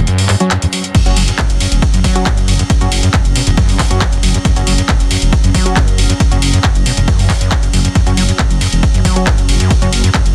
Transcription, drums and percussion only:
0.07 closed hi-hat soft
0.18 open hi-hat medium
0.29 clap medium
0.29 open hi-hat loud
0.40 closed hi-hat medium
0.51 clap loud
0.51 closed hi-hat medium
0.62 closed hi-hat medium
0.73 open hi-hat loud
0.84 closed hi-hat medium
0.95 kick loud
0.95 closed hi-hat medium
0.95 crash medium
0.95 ride medium
1.06 closed hi-hat medium
1.06 ride medium
1.17 open hi-hat loud
1.17 ride medium
1.28 closed hi-hat medium
1.28 ride medium
1.38 kick loud
1.38 clap loud
1.38 closed hi-hat medium
1.38 ride medium
1.50 closed hi-hat medium
1.50 ride medium
1.60 open hi-hat loud
1.60 ride medium
1.72 closed hi-hat medium
1.72 ride medium
1.82 kick loud
1.82 closed hi-hat soft
1.82 ride medium
1.94 closed hi-hat medium
1.94 ride medium
2.04 kick medium
2.04 open hi-hat loud
2.04 ride medium
2.16 closed hi-hat medium
2.16 ride medium
2.26 kick loud
2.26 clap loud
2.26 closed hi-hat medium
2.26 ride medium
2.37 closed hi-hat medium
2.37 ride medium
2.48 open hi-hat loud
2.48 ride medium
2.59 closed hi-hat medium
2.59 ride medium
2.70 kick loud
2.70 closed hi-hat medium
2.70 ride medium
2.81 closed hi-hat medium
2.81 ride medium
2.92 open hi-hat loud
2.92 ride medium
3.03 closed hi-hat medium
3.03 ride medium
3.14 kick loud
3.14 clap loud
3.14 closed hi-hat medium
3.14 ride medium
3.25 closed hi-hat medium
3.25 ride medium
3.36 open hi-hat loud
3.36 ride medium
3.47 closed hi-hat medium
3.47 ride medium
3.57 kick loud
3.57 closed hi-hat soft
3.57 ride medium
3.69 open hi-hat medium
3.69 ride medium
3.79 kick medium
3.79 clap medium
3.79 open hi-hat loud
3.79 ride medium
3.91 closed hi-hat medium
3.91 ride medium
4.01 kick loud
4.01 clap loud
4.01 closed hi-hat medium
4.01 ride medium
4.12 closed hi-hat medium
4.12 ride medium
4.23 open hi-hat loud
4.23 ride medium
4.34 closed hi-hat medium
4.34 ride medium
4.45 kick loud
4.45 closed hi-hat medium
4.45 ride medium
4.56 closed hi-hat medium
4.56 ride medium
4.67 open hi-hat loud
4.67 ride medium
4.78 closed hi-hat medium
4.78 ride medium
4.89 kick loud
4.89 clap loud
4.89 closed hi-hat medium
4.89 ride medium
5.00 closed hi-hat medium
5.00 ride medium
5.11 open hi-hat loud
5.11 ride medium
5.22 closed hi-hat medium
5.22 ride medium
5.33 kick loud
5.33 closed hi-hat soft
5.33 ride medium
5.44 closed hi-hat medium
5.44 ride medium
5.54 kick medium
5.54 open hi-hat loud
5.54 ride medium
5.66 closed hi-hat medium
5.66 ride medium
5.76 kick loud
5.76 clap loud
5.76 closed hi-hat medium
5.76 ride medium
5.88 closed hi-hat medium
5.88 ride medium
5.98 open hi-hat loud
5.98 ride medium
6.10 closed hi-hat medium
6.10 ride medium
6.20 kick loud
6.20 closed hi-hat medium
6.20 ride medium
6.32 closed hi-hat medium
6.32 ride medium
6.42 open hi-hat loud
6.42 ride medium
6.53 closed hi-hat medium
6.53 ride medium
6.64 kick loud
6.64 clap loud
6.64 closed hi-hat medium
6.64 ride medium
6.75 closed hi-hat medium
6.75 ride medium
6.86 open hi-hat loud
6.86 ride medium
6.97 closed hi-hat medium
6.97 ride medium
7.08 kick loud
7.08 closed hi-hat soft
7.08 ride medium
7.19 open hi-hat medium
7.19 ride medium
7.30 kick medium
7.30 clap medium
7.30 open hi-hat loud
7.30 ride medium
7.41 closed hi-hat medium
7.41 ride medium
7.52 kick loud
7.52 clap loud
7.52 closed hi-hat medium
7.52 ride medium
7.63 closed hi-hat medium
7.63 ride medium
7.73 open hi-hat loud
7.73 ride medium
7.85 closed hi-hat medium
7.85 ride medium
7.95 kick loud
7.95 closed hi-hat medium
7.95 ride medium
8.07 closed hi-hat soft
8.07 ride medium
8.17 open hi-hat loud
8.17 ride medium
8.29 closed hi-hat medium
8.29 ride medium
8.39 kick loud
8.39 clap loud
8.39 closed hi-hat medium
8.39 ride medium
8.51 closed hi-hat medium
8.51 ride medium
8.61 open hi-hat loud
8.61 ride medium
8.72 closed hi-hat medium
8.72 ride medium
8.83 kick loud
8.83 closed hi-hat soft
8.83 ride medium
8.94 closed hi-hat medium
8.94 ride medium
9.05 kick medium
9.05 open hi-hat loud
9.05 ride medium
9.16 closed hi-hat medium
9.16 ride medium
9.27 kick loud
9.27 clap loud
9.27 closed hi-hat medium
9.27 ride medium
9.38 closed hi-hat soft
9.38 ride medium
9.49 open hi-hat loud
9.49 ride medium
9.60 closed hi-hat soft
9.60 ride medium
9.71 kick loud
9.71 closed hi-hat medium
9.71 ride medium
9.82 closed hi-hat soft
9.82 ride medium
9.93 open hi-hat loud
9.93 ride medium
10.04 closed hi-hat medium
10.04 ride medium
10.14 kick loud
10.14 clap loud
10.14 closed hi-hat medium
10.14 ride medium
10.26 closed hi-hat soft
10.26 ride medium

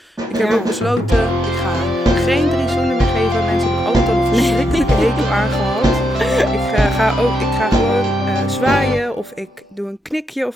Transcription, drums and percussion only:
0.17 snare medium
0.33 snare medium
0.49 snare medium
0.65 snare medium
0.81 mid tom medium
0.97 mid tom loud
1.12 kick loud
1.12 closed hi-hat medium
1.44 closed hi-hat medium
1.74 closed hi-hat medium
2.06 kick medium
2.06 snare loud
2.06 closed hi-hat medium
2.37 closed hi-hat medium
2.68 closed hi-hat medium
3.00 kick loud
3.00 closed hi-hat medium
3.32 closed hi-hat medium
3.63 closed hi-hat medium
3.95 kick medium
3.95 snare loud
3.95 closed hi-hat medium
4.26 closed hi-hat medium
4.57 closed hi-hat medium
4.89 kick medium
4.89 closed hi-hat medium
5.21 closed hi-hat medium
5.52 closed hi-hat medium
5.84 kick medium
5.84 snare loud
5.84 closed hi-hat medium
6.16 closed hi-hat medium
6.47 closed hi-hat medium
6.78 kick loud
6.78 closed hi-hat medium
7.09 closed hi-hat medium
7.41 closed hi-hat medium
7.72 kick medium
7.72 snare loud
7.72 closed hi-hat medium
8.04 closed hi-hat medium
8.35 closed hi-hat medium
8.67 snare loud
8.67 floor tom medium

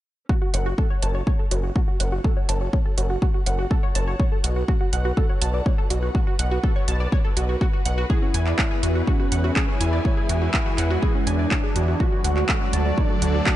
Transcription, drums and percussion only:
0.29 kick loud
0.54 closed hi-hat loud
0.78 kick loud
1.02 closed hi-hat medium
1.27 kick loud
1.51 closed hi-hat medium
1.76 kick loud
2.00 closed hi-hat medium
2.24 kick loud
2.49 closed hi-hat loud
2.73 kick loud
2.98 closed hi-hat medium
3.22 kick loud
3.46 closed hi-hat loud
3.71 kick loud
3.95 closed hi-hat medium
4.20 kick loud
4.44 closed hi-hat loud
4.68 kick loud
4.93 closed hi-hat medium
5.17 kick loud
5.42 closed hi-hat loud
5.66 kick loud
5.90 closed hi-hat medium
6.15 kick loud
6.39 closed hi-hat loud
6.64 kick loud
6.88 closed hi-hat medium
7.12 kick loud
7.37 closed hi-hat loud
7.61 kick loud
7.85 closed hi-hat medium
8.10 kick loud
8.34 closed hi-hat loud
8.47 clap soft
8.59 kick loud
8.59 clap loud
8.83 closed hi-hat medium
9.07 kick loud
9.32 closed hi-hat loud
9.56 kick loud
9.56 clap loud
9.81 closed hi-hat medium
10.05 kick loud
10.29 closed hi-hat loud
10.54 kick loud
10.54 clap loud
10.78 clap soft
10.78 closed hi-hat medium
11.03 kick loud
11.27 closed hi-hat medium
11.51 kick loud
11.51 clap loud
11.76 closed hi-hat medium
12.00 kick loud
12.24 closed hi-hat loud
12.37 clap soft
12.49 kick loud
12.49 clap loud
12.73 closed hi-hat medium
12.98 kick loud
13.22 closed hi-hat medium
13.46 kick loud
13.46 clap loud

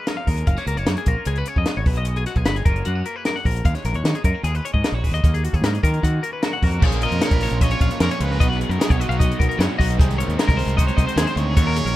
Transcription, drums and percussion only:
0.07 snare medium
0.07 closed hi-hat medium
0.27 kick medium
0.27 open hi-hat medium
0.38 closed hi-hat soft
0.47 kick medium
0.47 closed hi-hat medium
0.57 snare soft
0.57 closed hi-hat soft
0.67 closed hi-hat medium
0.77 closed hi-hat soft
0.86 snare loud
0.86 closed hi-hat medium
0.97 closed hi-hat soft
1.06 kick medium
1.06 closed hi-hat medium
1.25 closed hi-hat medium
1.36 closed hi-hat soft
1.46 closed hi-hat medium
1.56 kick medium
1.66 snare medium
1.66 closed hi-hat medium
1.86 kick medium
1.86 open hi-hat medium
1.96 closed hi-hat soft
2.05 closed hi-hat medium
2.16 closed hi-hat soft
2.26 snare soft
2.26 closed hi-hat medium
2.36 kick medium
2.36 closed hi-hat soft
2.45 snare loud
2.45 closed hi-hat medium
2.56 closed hi-hat soft
2.66 kick medium
2.66 closed hi-hat medium
2.76 closed hi-hat soft
2.85 closed hi-hat medium
3.06 closed hi-hat medium
3.25 snare medium
3.25 closed hi-hat medium
3.36 snare soft
3.45 kick medium
3.45 open hi-hat medium
3.56 closed hi-hat soft
3.65 kick medium
3.65 closed hi-hat medium
3.75 snare soft
3.75 closed hi-hat soft
3.85 snare soft
3.85 closed hi-hat medium
3.94 closed hi-hat soft
4.05 snare loud
4.05 closed hi-hat medium
4.15 closed hi-hat soft
4.24 kick medium
4.24 closed hi-hat medium
4.44 closed hi-hat medium
4.55 closed hi-hat soft
4.65 closed hi-hat medium
4.74 kick medium
4.84 snare loud
4.84 closed hi-hat medium
5.04 kick medium
5.04 open hi-hat medium
5.15 closed hi-hat soft
5.24 kick loud
5.24 closed hi-hat medium
5.34 closed hi-hat soft
5.45 closed hi-hat medium
5.53 kick medium
5.53 closed hi-hat soft
5.64 snare loud
5.64 closed hi-hat medium
5.75 closed hi-hat soft
5.83 kick medium
5.83 closed hi-hat medium
5.94 closed hi-hat soft
6.03 kick medium
6.03 closed hi-hat medium
6.24 closed hi-hat medium
6.43 snare loud
6.43 closed hi-hat medium
6.63 kick medium
6.63 open hi-hat medium
6.72 closed hi-hat soft
6.82 kick loud
6.82 crash loud
6.92 closed hi-hat soft
7.02 closed hi-hat medium
7.12 closed hi-hat soft
7.21 snare loud
7.21 closed hi-hat loud
7.31 kick medium
7.31 closed hi-hat soft
7.41 open hi-hat medium
7.51 closed hi-hat soft
7.61 kick medium
7.61 closed hi-hat loud
7.71 closed hi-hat soft
7.81 kick medium
7.81 closed hi-hat medium
7.91 snare soft
7.91 closed hi-hat soft
8.00 snare loud
8.00 closed hi-hat medium
8.11 closed hi-hat soft
8.21 closed hi-hat medium
8.31 snare soft
8.41 kick loud
8.41 closed hi-hat medium
8.52 snare soft
8.61 closed hi-hat medium
8.71 closed hi-hat soft
8.81 snare loud
8.81 closed hi-hat loud
8.90 kick medium
8.90 closed hi-hat soft
9.01 closed hi-hat medium
9.11 closed hi-hat soft
9.20 kick medium
9.20 closed hi-hat medium
9.32 closed hi-hat soft
9.40 kick medium
9.40 closed hi-hat medium
9.51 closed hi-hat soft
9.60 snare loud
9.60 closed hi-hat medium
9.80 kick medium
9.80 open hi-hat medium
9.90 closed hi-hat soft
9.99 kick loud
9.99 closed hi-hat medium
10.11 snare soft
10.11 closed hi-hat soft
10.20 closed hi-hat medium
10.30 closed hi-hat soft
10.39 snare loud
10.39 closed hi-hat loud
10.49 kick medium
10.49 closed hi-hat soft
10.59 open hi-hat medium
10.69 closed hi-hat soft
10.78 kick medium
10.78 closed hi-hat loud
10.88 closed hi-hat soft
10.98 kick medium
10.98 closed hi-hat medium
11.09 closed hi-hat soft
11.18 snare loud
11.18 closed hi-hat loud
11.27 snare soft
11.27 closed hi-hat soft
11.37 closed hi-hat medium
11.57 kick loud
11.57 closed hi-hat medium
11.68 snare soft
11.76 closed hi-hat medium
11.87 closed hi-hat soft

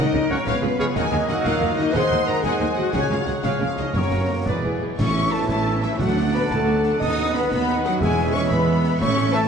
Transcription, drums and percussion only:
0.47 concert bass drum medium
0.47 snare medium
0.96 concert bass drum medium
0.96 snare loud
0.96 crash soft
1.28 snare medium
1.45 concert bass drum medium
1.45 snare medium
1.78 snare medium
1.95 concert bass drum medium
1.95 snare medium
2.44 concert bass drum medium
2.44 snare medium
2.93 concert bass drum loud
2.93 snare medium
2.93 crash soft
3.27 snare medium
3.43 concert bass drum medium
3.43 snare medium
3.77 snare medium
3.94 concert bass drum medium
3.94 snare medium
4.46 concert bass drum medium
4.46 snare medium
4.99 concert bass drum medium
4.99 snare medium
4.99 crash medium
4.99 tam-tam medium
5.49 concert bass drum medium
5.49 snare medium
5.83 snare medium
5.99 concert bass drum loud
5.99 snare medium
6.51 concert bass drum medium
6.51 snare medium
6.84 snare medium
7.01 concert bass drum loud
7.01 snare medium
7.01 crash soft
7.52 concert bass drum medium
7.52 snare medium
7.85 snare medium
8.02 concert bass drum loud
8.02 snare medium
8.51 concert bass drum medium
8.51 snare medium
8.84 snare medium
9.01 concert bass drum loud
9.01 snare medium
9.01 crash soft

